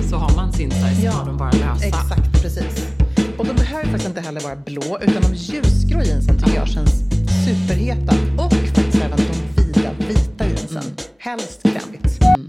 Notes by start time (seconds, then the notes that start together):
Already playing: F#1
0.28 kick, closed hi-hat
0.53 A1, closed hi-hat
0.70 F#2, open hi-hat
1.11 C#2, closed hi-hat
1.52 snare, closed hi-hat
1.93 closed hi-hat
2.18 kick
2.34 kick, closed hi-hat
2.60 snare
2.76 snare, closed hi-hat
3.00 kick
3.17 snare, closed hi-hat
3.43 snare
3.57 kick, closed hi-hat
3.83 A1, snare
3.99 closed hi-hat
4.23 closed hi-hat
4.39 closed hi-hat
4.81 closed hi-hat
5.07 snare
5.22 kick, closed hi-hat
5.49 snare
5.63 F#1, kick, closed hi-hat
6.05 closed hi-hat
6.29 kick
6.46 snare, closed hi-hat
6.86 kick, closed hi-hat
7.11 A1, closed hi-hat
7.27 F#2, open hi-hat
7.68 C#2, closed hi-hat
8.11 snare, closed hi-hat
8.51 snare, closed hi-hat
8.75 snare, closed hi-hat
8.92 snare, closed hi-hat
9.17 snare, closed hi-hat
9.33 snare, closed hi-hat
9.58 kick
9.73 snare, closed hi-hat
10.00 snare
10.15 kick, closed hi-hat
10.40 A1, snare
10.56 closed hi-hat
10.81 closed hi-hat
10.98 closed hi-hat
11.38 closed hi-hat
11.65 snare
11.80 closed hi-hat
12.04 kick
12.21 F#1 E4 F#5, kick, closed hi-hat